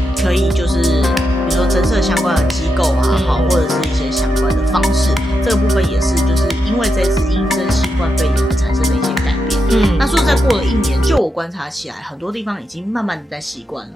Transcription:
0.00 0.11 C2 loud
0.00 0.34 C4 medium
0.00 8.47 C4 medium
0.00 11.18 G4 medium
0.00 8.47 D5 medium
0.00 8.46 D#5 medium
0.17 1.11 C2 medium
0.17 open hi-hat medium
0.17 shaker medium
0.36 0.50 G4 medium
0.36 shaker soft
0.50 kick loud
0.50 shaker soft
0.69 0.82 C4 medium
0.84 0.95 C4 medium
0.84 open hi-hat medium
0.84 shaker medium
1.01 3.64 G3 medium
1.01 3.65 C4 medium
1.01 3.65 F4 medium
1.01 3.66 C5 medium
1.01 shaker soft
1.17 1.31 C2 medium
1.17 1.67 C4 medium
1.17 finger snap loud
1.17 kick loud
1.17 shaker soft
1.50 2.11 G1 medium
1.50 open hi-hat medium
1.50 shaker medium
1.69 1.83 G4 medium
1.69 shaker soft
1.83 2.02 D#4 loud
1.83 kick loud
1.83 shaker soft
2.03 2.16 G3 medium
2.17 2.28 C4 medium
2.17 open hi-hat medium
2.17 low woodblock medium
2.17 shaker medium
2.36 3.61 C2 loud
2.36 frame drum medium
2.36 shaker soft
2.50 3.01 C4 medium
2.50 finger snap loud
2.50 kick loud
2.50 shaker soft
2.83 open hi-hat medium
2.83 shaker medium
3.03 3.17 G4 medium
3.03 shaker soft
3.17 kick loud
3.17 shaker soft
3.36 3.49 C4 medium
3.50 3.61 C4 medium
3.50 open hi-hat medium
3.50 shaker medium
3.68 3.91 D3 medium
3.68 3.92 G3 medium
3.68 3.92 C4 medium
3.68 3.92 F4 medium
3.68 3.92 A#4 medium
3.68 shaker soft
3.83 3.98 C2 medium
3.83 4.34 C4 medium
3.83 finger snap loud
3.83 kick loud
3.83 shaker soft
4.17 4.85 G1 medium
4.17 open hi-hat medium
4.17 shaker medium
4.36 4.50 G4 medium
4.36 shaker soft
4.50 4.68 D#4 loud
4.50 kick loud
4.50 shaker soft
4.69 4.82 G3 medium
4.83 5.45 C2 medium
4.83 4.95 C4 medium
4.83 open hi-hat medium
4.83 low woodblock medium
4.83 shaker medium
5.03 shaker soft
5.17 5.68 C4 loud
5.17 finger snap loud
5.17 kick loud
5.17 shaker soft
5.50 6.44 C2 medium
5.50 open hi-hat medium
5.50 shaker medium
5.69 5.83 G4 medium
5.69 shaker soft
5.84 kick loud
5.84 shaker soft
6.02 6.15 C4 medium
6.17 6.28 C4 medium
6.17 open hi-hat medium
6.17 shaker medium
6.37 shaker soft
6.50 6.65 C2 medium
6.50 7.01 C4 medium
6.50 finger snap loud
6.50 kick loud
6.50 shaker soft
6.84 7.45 G1 medium
6.84 open hi-hat medium
6.84 shaker medium
7.03 7.16 G4 medium
7.03 shaker soft
7.17 7.35 D#4 medium
7.17 kick loud
7.17 shaker soft
7.36 7.49 G3 medium
7.50 7.61 C4 medium
7.50 open hi-hat medium
7.50 low woodblock medium
7.50 shaker medium
7.69 8.45 C2 medium
7.69 frame drum medium
7.69 shaker soft
7.83 8.34 C4 medium
7.83 finger snap loud
7.83 kick loud
7.83 shaker soft
8.18 open hi-hat medium
8.18 shaker medium
8.36 8.50 G4 medium
8.36 shaker soft
8.50 8.95 C2 medium
8.50 11.18 G3 medium
8.50 11.18 D4 medium
8.50 11.18 A#4 medium
8.50 kick loud
8.50 shaker soft
8.69 8.82 C4 medium
8.83 8.94 C4 medium
8.83 open hi-hat medium
8.83 shaker medium
9.02 9.25 D3 medium
9.02 9.16 G3 medium
9.02 9.25 G3 medium
9.02 9.26 C4 medium
9.02 9.26 F4 medium
9.02 9.26 A#4 medium
9.02 shaker soft
9.17 9.31 C2 medium
9.17 9.67 C4 medium
9.17 finger snap loud
9.17 kick medium
9.17 shaker soft
9.50 10.19 G1 medium
9.50 open hi-hat medium
9.50 shaker medium
9.69 9.83 G4 medium
9.69 shaker soft
9.83 10.02 D4 loud
9.83 kick loud
9.83 shaker soft
10.17 10.78 C2 loud
10.17 10.34 D3 medium
10.17 10.34 G3 medium
10.17 10.28 C4 medium
10.17 10.34 C4 medium
10.17 10.35 F4 medium
10.17 10.35 A#4 medium
10.17 open hi-hat medium
10.17 low woodblock medium
10.17 shaker medium
10.37 shaker soft
10.50 11.01 C4 loud
10.50 finger snap loud
10.50 kick loud
10.50 shaker soft
10.83 11.18 C2 medium
10.83 open hi-hat medium
10.83 shaker medium
11.03 11.16 G4 medium
11.03 shaker soft

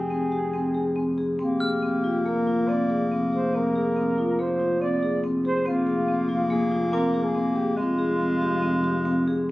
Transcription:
0.00 1.40 F1 medium
0.00 1.14 C4 medium
0.00 1.18 G#4 medium
0.10 0.24 C4 medium
0.32 0.46 G4 medium
0.53 0.67 C4 medium
0.75 0.88 G#4 medium
0.96 1.10 C4 medium
1.18 1.32 G#4 medium
1.39 5.67 F1 medium
1.39 5.36 A#3 medium
1.39 1.53 C4 medium
1.39 2.27 G4 medium
1.60 1.75 G#4 medium
1.60 2.18 F6 soft
1.83 1.96 C4 medium
2.04 2.18 F4 medium
2.25 2.39 A#3 medium
2.25 2.70 A#4 medium
2.47 2.61 F4 medium
2.68 2.83 C4 medium
2.68 3.11 D5 medium
2.90 3.04 G#4 medium
3.12 3.25 C4 medium
3.33 3.46 G#4 medium
3.33 3.57 C5 medium
3.54 3.67 C4 medium
3.54 4.42 A#4 medium
3.75 3.89 G#4 medium
3.96 4.10 C4 medium
4.18 4.32 F4 medium
4.39 4.53 A#3 medium
4.39 4.83 C5 medium
4.60 4.74 F4 medium
4.81 4.95 C4 medium
4.81 5.24 D5 loud
5.03 5.16 G#4 medium
5.24 5.37 C4 medium
5.45 5.58 G#4 medium
5.45 5.68 C5 medium
5.66 7.78 F1 medium
5.66 7.78 A#3 loud
5.66 5.79 C4 medium
5.66 6.50 F4 medium
5.87 6.00 G#4 medium
6.08 6.22 C4 medium
6.29 6.43 F4 medium
6.50 6.64 A#3 medium
6.50 6.90 G#4 medium
6.72 6.85 F4 medium
6.92 7.06 C4 medium
6.92 7.26 A#4 loud
6.92 7.49 D6 medium
7.14 7.27 G#4 medium
7.24 7.57 G#4 medium
7.35 7.48 C4 medium
7.55 7.76 G4 medium
7.55 7.70 G#4 medium
7.76 9.51 F1 medium
7.76 9.51 G#3 medium
7.76 7.91 C4 medium
7.76 9.45 F4 medium
7.99 8.12 G#4 medium
8.20 8.34 C4 medium
8.41 8.55 G4 medium
8.62 8.76 C4 medium
8.84 8.98 G4 medium
9.05 9.19 C4 medium
9.28 9.42 G#4 medium

